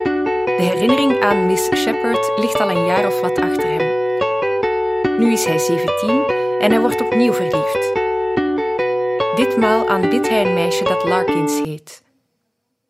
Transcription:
\new Staff \with { instrumentName = "Clean electric guitar" } { \time 4/4 \key d \major \tempo 4 = 144 <d' fis'>8 <fis' a'>8 <fis' b'>4 <a' cis''>8 <g' b'>8 <fis' a'>4 | <d' fis'>8 <fis' a'>8 <a' cis''>4 <a' d''>8 <a' cis''>8 <fis' b'>4 | <d' fis'>8 <fis' a'>8 <fis' b'>4 <a' cis''>8 <g' b'>8 <fis' a'>4 | <d' fis'>8 <fis' a'>8 <fis' b'>4 <b' d''>8 <a' cis''>8 <fis' b'>4 |
<d' fis'>8 <fis' a'>8 <fis' b'>4 <a' cis''>8 <g' b'>8 <fis' a'>4 | <d' fis'>8 <fis' a'>8 <fis' b'>4 <a' cis''>8 <g' b'>8 <fis' a'>4 | <d' g'>8 <fis' a'>8 <g' b'>4 <a' cis''>8 <g' b'>8 <d' a'>4 | }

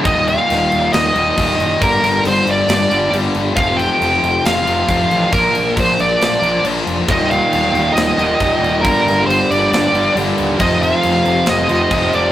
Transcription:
<<
  \new Staff \with { instrumentName = "Lead electric guitar" } { \time 4/4 \key ees \lydian \tempo 4 = 137 ees''8 f''4. ees''2 | bes'4 c''8 d''8 d''4 r4 | f''8 g''4. f''2 | bes'4 c''8 d''8 d''4 r4 |
ees''8 f''4. ees''2 | bes'4 c''8 d''8 d''4 r4 | ees''8 f''4. ees''4. d''8 | }
  \new Staff \with { instrumentName = "Distorted electric guitar" } { \clef bass \time 4/4 \key ees \lydian <ees, bes, ees g g'>2~ <ees, bes, ees g g'>8 <ees, bes, ees g g'>8 <ees, bes, ees g g'>4 | <g, d g bes d' g'>2~ <g, d g bes d' g'>8 <g, d g bes d' g'>8 <g, d g bes d' g'>4 | <f, c f a c' f'>2~ <f, c f a c' f'>8 <f, c f a c' f'>8 <f, c f a c' f'>4 | <bes, f bes d' f' bes'>2~ <bes, f bes d' f' bes'>8 <bes, f bes d' f' bes'>8 <bes, f bes d' f' bes'>4 |
<ees, bes, ees g g'>2~ <ees, bes, ees g g'>8 <ees, bes, ees g g'>8 <ees, bes, ees g g'>4 | <g, d g bes d' g'>2~ <g, d g bes d' g'>8 <g, d g bes d' g'>8 <g, d g bes d' g'>4 | <f, c f a c' f'>2~ <f, c f a c' f'>8 <f, c f a c' f'>8 <f, c f a c' f'>4 | }
  \new Staff \with { instrumentName = "Distorted electric guitar" } { \clef bass \time 4/4 \key ees \lydian <ees, bes, ees>2~ <ees, bes, ees>8 <ees, bes, ees>8 <ees, bes, ees>4 | <g, d g>2~ <g, d g>8 <g, d g>8 <g, d g>4 | <f, c f>2~ <f, c f>8 <f, c f>8 <f, c f>4 | <bes, f bes>2~ <bes, f bes>8 <bes, f bes>8 <bes, f bes>4 |
<ees, bes, ees>2~ <ees, bes, ees>8 <ees, bes, ees>8 <ees, bes, ees>4 | <g, d g>2~ <g, d g>8 <g, d g>8 <g, d g>4 | <f, c f>2~ <f, c f>8 <f, c f>8 <f, c f>4 | }
  \new Staff \with { instrumentName = "Distorted electric guitar" } { \clef bass \time 4/4 \key ees \lydian r1 | r1 | r1 | r1 |
<ees, bes, ees>2~ <ees, bes, ees>8 <ees, bes, ees>8 <ees, bes, ees>4 | <g, d g>2~ <g, d g>8 <g, d g>8 <g, d g>4 | <f, c f>2~ <f, c f>8 <f, c f>8 <f, c f>4 | }
  \new Staff \with { instrumentName = "Picked electric bass" } { \clef bass \time 4/4 \key ees \lydian ees,,4 ees,,8 ees,,8 ees,,8 ees,,8 ees,,8 fis,,8 | g,,8 g,,8 g,,8 g,,8 g,,8 g,,8 g,,8 g,,8 | f,,4 f,,8 f,,8 f,,8 f,,8 f,,8 a,,8 | bes,,8 bes,,8 bes,,8 bes,,8 bes,,8 bes,,8 bes,,8 f,,8 |
ees,,4 ees,,8 ees,,8 ees,,8 ees,,8 ees,,8 ees,,8 | g,,8 g,,8 g,,8 g,,8 g,,8 g,,8 g,,8 ees,,8 | f,,4 f,,8 f,,8 f,,8 f,,8 f,,8 f,,8 | }
  \new DrumStaff \with { instrumentName = "Drums" } \drummode { \time 4/4 <cymc bd>8 cymc8 <cymc sn>8 cymc8 <cymc sn>8 cymc8 <cymc bd>8 cymc8 | <cymc bd>8 <cymc sn>8 cymc8 cymc8 <cymc sn>8 cymc8 cymc8 cymc8 | <cymc bd>8 cymc8 cymc8 cymc8 <cymc sn>8 cymc8 <cymc bd>8 cymc8 | <cymc bd>8 cymc8 <cymc bd>8 cymc8 <cymc sn>8 cymc8 cymc8 cymc8 |
<cymc bd>8 cymc8 cymc8 cymc8 <cymc sn>8 cymc8 <cymc bd>8 cymc8 | <cymc bd>8 <cymc sn>8 cymc8 cymc8 <cymc sn>8 cymc8 cymc8 cymc8 | <cymc bd>8 cymc8 cymc8 cymc8 <cymc sn>8 cymc8 <cymc bd>8 cymc8 | }
>>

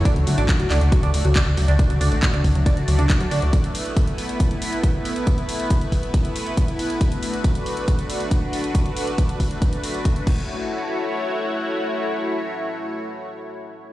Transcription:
<<
  \new Staff \with { instrumentName = "Analog synth pad" } { \time 4/4 \key fis \minor \tempo 4 = 138 <a d' fis' d''>8 <a d' fis' d''>8 <a d' fis' d''>16 <a d' fis' d''>8 <a d' fis' d''>16 <a d' fis' d''>8 <a d' fis' d''>8 <a d' fis' d''>16 <a d' fis' d''>8 <a d' fis' d''>16 | <a d' fis' d''>8 <a d' fis' d''>8 <a d' fis' d''>16 <a d' fis' d''>8 <a d' fis' d''>16 <a d' fis' d''>8 <a d' fis' d''>8 <a d' fis' d''>16 <a d' fis' d''>8 <a d' fis' d''>16 | <a b e' b'>8 <a b e' b'>8 <a b e' b'>16 <a b e' b'>8 <a b e' b'>16 <a b e' b'>8 <a b e' b'>8 <a b e' b'>16 <a b e' b'>8 <a b e' b'>16 | <a b e' b'>8 <a b e' b'>8 <a b e' b'>16 <a b e' b'>8 <a b e' b'>16 <a b e' b'>8 <a b e' b'>8 <a b e' b'>16 <a b e' b'>8 <a b e' b'>16 |
<a d' fis' b'>8 <a d' fis' b'>8 <a d' fis' b'>16 <a d' fis' b'>8 <a d' fis' b'>16 <a d' fis' b'>8 <a d' fis' b'>8 <a d' fis' b'>16 <a d' fis' b'>8 <a d' fis' b'>16 | <a d' fis' b'>8 <a d' fis' b'>8 <a d' fis' b'>16 <a d' fis' b'>8 <a d' fis' b'>16 <a d' fis' b'>8 <a d' fis' b'>8 <a d' fis' b'>16 <a d' fis' b'>16 <a e' fis' cis''>8~ | <a e' fis' cis''>1~ | <a e' fis' cis''>1 | }
  \new Staff \with { instrumentName = "Synth arpeggio sound" } { \time 4/4 \key fis \minor d'16 r16 fis16 d'16 r16 fis16 d'16 r16 fis16 d'16 r16 fis16 d'16 r16 fis16 d'16 | r16 fis16 d'16 r16 fis16 d'16 r16 fis16 d'16 r16 fis16 d'16 r16 fis16 d'16 r16 | r1 | r1 |
r1 | r1 | r1 | r1 | }
  \new Staff \with { instrumentName = "Analog synth bass" } { \clef bass \time 4/4 \key fis \minor r16 d,16 d,16 a,,16 r16 d,16 d,16 d,16 r16 d,16 d,16 d,16 r16 d,16 d,16 d,16 | r16 d,16 d,16 a,,16 r16 d,16 d,16 d,16 r16 d,16 d,16 d,16 r16 d,16 d,16 d,16 | r1 | r1 |
r1 | r1 | r1 | r1 | }
  \new DrumStaff \with { instrumentName = "Drums" } \drummode { \time 4/4 <hh bd>16 hh16 hho16 hh16 <hc hh bd>16 hh16 <hc hho>16 hh16 <hh bd>16 hh16 hho16 hh16 <hc hh bd>8 hho16 hh16 | <hh bd>16 hh16 hho16 hh16 <hc hh bd>16 hh16 <hho bd>16 hh16 <hh bd>16 hh16 hho16 hh16 <hc hh bd>16 hh16 hho16 hh16 | <hh bd>16 hh16 hho8 <hh bd>16 hh16 hho16 hh16 <hh bd>16 hh16 hho16 hh16 <hh bd>8 hho16 hh16 | <hh bd>16 hh16 hho16 hh16 <hh bd>16 hh16 <hho bd>16 hh16 <hh bd>16 hh16 hho16 hh16 <hh bd>16 hh16 hho16 hh16 |
<hh bd>16 hh16 hho16 hh16 <hh bd>16 hh16 hho16 hh16 <hh bd>16 hh16 hho16 hh16 <hh bd>8 hho16 hh16 | <hh bd>16 hh16 hho16 hh16 <hh bd>16 hh16 <hho bd>16 hh16 <hh bd>16 hh16 hho16 hh16 <hh bd>16 hh16 <cymc bd>8 | r4 r4 r4 r4 | r4 r4 r4 r4 | }
>>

